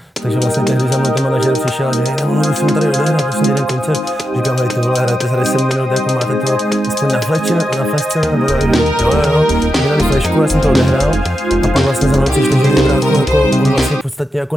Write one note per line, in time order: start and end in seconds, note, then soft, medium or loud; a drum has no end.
0.16 0.51 G3 medium
0.16 0.51 A#3 medium
0.16 0.51 D#4 medium
0.16 0.51 G4 medium
0.16 2.16 A#4 medium
0.16 2.16 D#5 medium
0.16 2.16 G5 medium
0.16 12.22 D#6 medium
0.16 kick loud
0.16 closed hi-hat medium
0.42 closed hi-hat medium
0.54 0.89 G3 medium
0.54 0.89 A#3 medium
0.54 0.89 D#4 medium
0.54 0.89 G4 loud
0.54 closed hi-hat soft
0.67 kick loud
0.67 closed hi-hat medium
0.80 closed hi-hat soft
0.92 1.12 G3 medium
0.92 1.12 A#3 medium
0.92 1.12 D#4 medium
0.92 1.12 G4 medium
0.92 closed hi-hat medium
1.05 closed hi-hat medium
1.17 kick loud
1.17 closed hi-hat medium
1.30 1.61 G3 medium
1.30 1.61 A#3 medium
1.30 1.61 D#4 medium
1.30 1.61 G4 loud
1.43 closed hi-hat medium
1.55 closed hi-hat medium
1.68 kick loud
1.68 closed hi-hat medium
1.80 2.15 G3 medium
1.80 2.15 A#3 medium
1.80 2.15 D#4 medium
1.80 2.15 G4 medium
1.93 closed hi-hat medium
2.06 closed hi-hat medium
2.18 2.53 G#3 medium
2.18 2.53 C4 medium
2.18 2.53 D#4 medium
2.18 2.53 F4 loud
2.18 4.18 C5 medium
2.18 4.18 F5 medium
2.18 4.18 G#5 medium
2.18 kick loud
2.18 closed hi-hat medium
2.43 closed hi-hat medium
2.56 2.91 G#3 medium
2.56 2.91 C4 medium
2.56 2.91 D#4 medium
2.56 2.91 F4 loud
2.56 closed hi-hat medium
2.68 kick loud
2.68 closed hi-hat medium
2.81 closed hi-hat soft
2.94 closed hi-hat medium
3.06 closed hi-hat medium
3.19 kick loud
3.19 closed hi-hat medium
3.31 3.63 G#3 medium
3.31 3.63 C4 medium
3.31 3.63 D#4 medium
3.31 3.63 F4 loud
3.31 closed hi-hat soft
3.44 closed hi-hat medium
3.57 closed hi-hat medium
3.69 kick loud
3.69 closed hi-hat medium
3.82 4.17 G#3 medium
3.82 4.17 C4 medium
3.82 4.17 D#4 medium
3.82 4.17 F4 medium
3.95 closed hi-hat medium
4.07 closed hi-hat medium
4.20 4.55 G3 medium
4.20 4.55 C4 medium
4.20 4.55 D#4 medium
4.20 4.55 G4 loud
4.20 8.19 C5 medium
4.20 10.21 D#5 medium
4.20 6.19 G5 medium
4.20 kick loud
4.20 closed hi-hat medium
4.45 closed hi-hat medium
4.57 4.92 G3 loud
4.57 4.92 C4 medium
4.57 4.92 D#4 medium
4.57 4.92 G4 loud
4.57 closed hi-hat soft
4.70 kick loud
4.70 closed hi-hat medium
4.83 closed hi-hat soft
4.95 5.15 G3 medium
4.95 5.15 G4 medium
4.95 closed hi-hat medium
5.08 closed hi-hat medium
5.20 kick loud
5.20 closed hi-hat medium
5.33 5.64 G3 medium
5.33 5.64 C4 medium
5.33 5.64 D#4 medium
5.33 5.64 G4 loud
5.46 closed hi-hat medium
5.58 closed hi-hat medium
5.71 kick loud
5.71 closed hi-hat medium
5.83 6.18 G3 medium
5.83 6.18 C4 medium
5.83 6.18 D#4 medium
5.83 6.18 G4 medium
5.96 closed hi-hat medium
6.09 closed hi-hat medium
6.21 6.56 G#3 medium
6.21 6.56 C4 medium
6.21 6.56 D#4 medium
6.21 6.56 G#4 loud
6.21 8.21 G#5 medium
6.21 kick loud
6.21 closed hi-hat medium
6.47 closed hi-hat medium
6.59 6.94 G#3 loud
6.59 6.94 C4 medium
6.59 6.94 D#4 medium
6.59 6.94 G#4 loud
6.59 closed hi-hat soft
6.72 kick loud
6.72 closed hi-hat medium
6.85 closed hi-hat soft
6.97 7.17 G#3 medium
6.97 7.17 G#4 medium
6.97 closed hi-hat medium
7.10 closed hi-hat soft
7.22 kick loud
7.22 closed hi-hat medium
7.35 7.66 G#3 medium
7.35 7.66 C4 medium
7.35 7.66 D#4 medium
7.35 7.66 G#4 loud
7.35 closed hi-hat soft
7.48 closed hi-hat medium
7.60 closed hi-hat soft
7.73 7.92 G#3 medium
7.73 7.92 C4 medium
7.73 7.92 D#4 medium
7.73 7.92 G#4 loud
7.73 kick loud
7.73 closed hi-hat medium
7.98 closed hi-hat medium
8.11 closed hi-hat soft
8.23 8.32 D#2 medium
8.23 8.58 G3 medium
8.23 8.58 A#3 medium
8.23 8.58 D#4 medium
8.23 8.58 G4 loud
8.23 10.23 A#4 medium
8.23 10.23 G5 medium
8.23 kick loud
8.23 closed hi-hat medium
8.48 8.57 D#1 medium
8.48 closed hi-hat medium
8.61 8.70 D#1 medium
8.61 8.96 G3 medium
8.61 8.96 A#3 medium
8.61 8.96 D#4 medium
8.61 8.96 G4 loud
8.61 closed hi-hat soft
8.73 8.92 D#2 loud
8.73 9.20 A#4 loud
8.73 kick loud
8.73 snare loud
8.73 closed hi-hat medium
8.86 closed hi-hat soft
8.99 9.08 D#1 medium
8.99 9.18 G3 medium
8.99 9.18 D#4 medium
8.99 9.18 G4 medium
8.99 closed hi-hat medium
9.11 9.20 D#1 medium
9.11 closed hi-hat soft
9.24 9.42 D#2 medium
9.24 9.71 A#4 loud
9.24 kick loud
9.24 closed hi-hat medium
9.36 9.68 G3 medium
9.36 9.68 A#3 medium
9.36 9.68 D#4 medium
9.36 9.68 G4 loud
9.49 9.58 D#1 loud
9.49 closed hi-hat medium
9.62 9.71 D#1 loud
9.62 closed hi-hat soft
9.74 9.83 D#2 medium
9.74 10.00 G4 loud
9.74 kick loud
9.74 snare loud
9.74 closed hi-hat medium
9.87 10.22 G3 medium
9.87 10.22 A#3 medium
9.87 10.22 D#4 medium
9.87 10.22 G4 medium
10.00 10.09 D#1 medium
10.00 10.25 F4 medium
10.00 closed hi-hat medium
10.12 10.21 D#1 medium
10.12 closed hi-hat soft
10.25 10.34 F2 medium
10.25 10.60 C4 medium
10.25 10.36 D#4 medium
10.25 10.60 D#4 medium
10.25 10.60 F4 medium
10.25 12.25 C5 medium
10.25 12.25 F5 medium
10.25 12.25 G#5 medium
10.25 kick loud
10.25 closed hi-hat medium
10.50 10.59 F1 medium
10.50 10.74 C4 medium
10.50 closed hi-hat medium
10.62 10.72 F1 medium
10.62 10.97 G#3 medium
10.62 10.97 C4 medium
10.62 10.97 D#4 medium
10.62 10.97 F4 loud
10.62 closed hi-hat soft
10.75 10.93 F2 loud
10.75 11.22 C4 medium
10.75 kick loud
10.75 snare loud
10.75 closed hi-hat medium
10.88 closed hi-hat soft
11.00 11.09 F1 medium
11.00 11.20 F4 medium
11.00 closed hi-hat medium
11.13 11.22 F1 medium
11.13 closed hi-hat soft
11.25 11.35 F2 medium
11.25 kick loud
11.25 closed hi-hat medium
11.38 11.69 G#3 loud
11.38 11.69 C4 medium
11.38 11.69 D#4 medium
11.38 11.69 F4 loud
11.38 closed hi-hat soft
11.51 11.60 F1 medium
11.51 closed hi-hat medium
11.63 11.72 F1 medium
11.63 closed hi-hat soft
11.76 11.85 F2 medium
11.76 kick loud
11.76 snare loud
11.76 closed hi-hat medium
11.89 12.23 G#3 medium
11.89 12.23 C4 medium
11.89 12.23 D#4 medium
11.89 12.23 F4 medium
12.01 12.10 F1 medium
12.01 closed hi-hat medium
12.14 12.23 F1 loud
12.14 closed hi-hat soft
12.26 12.35 C2 medium
12.26 12.62 G4 loud
12.26 14.01 C5 medium
12.26 14.01 G5 medium
12.26 14.01 D#6 medium
12.26 kick loud
12.26 closed hi-hat medium
12.52 12.61 C3 medium
12.52 closed hi-hat medium
12.64 12.73 C3 medium
12.64 12.99 G3 medium
12.64 12.99 C4 medium
12.64 12.99 D#4 medium
12.64 12.99 G4 loud
12.64 13.02 C5 loud
12.64 closed hi-hat soft
12.77 12.95 C2 loud
12.77 kick loud
12.77 snare loud
12.77 closed hi-hat medium
12.90 closed hi-hat soft
13.02 13.11 C3 medium
13.02 13.22 G3 medium
13.02 13.26 A#4 loud
13.02 closed hi-hat medium
13.15 13.24 C3 medium
13.15 closed hi-hat soft
13.27 13.45 C2 medium
13.27 13.63 C5 loud
13.27 kick loud
13.27 closed hi-hat medium
13.40 13.71 G3 loud
13.40 13.71 C4 medium
13.40 13.71 D#4 medium
13.40 13.71 G4 loud
13.52 13.62 C3 loud
13.52 closed hi-hat medium
13.65 13.74 C3 loud
13.65 14.01 G4 loud
13.65 closed hi-hat soft
13.78 13.87 C2 medium
13.78 kick loud
13.78 snare loud
13.78 closed hi-hat medium
13.90 14.01 G3 medium
13.90 14.01 C4 medium
13.90 14.01 D#4 medium
13.90 14.01 G4 medium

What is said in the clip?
Takže vlastně tehdy za mnou ten manažer přišel, že hej, nemohl bys mu tady odehrát prostě jeden koncert. Říkám, hej, ty vole, hrajete za 10 minut, jako máte to aspoň na fleči, na flesce, nebo tak, že jo, jo, jo. Tak mi dali flešku, já jsem to odehrál a pak vlastně za mnou přišli, že hej brácho, jako on vlastně v podstatě jako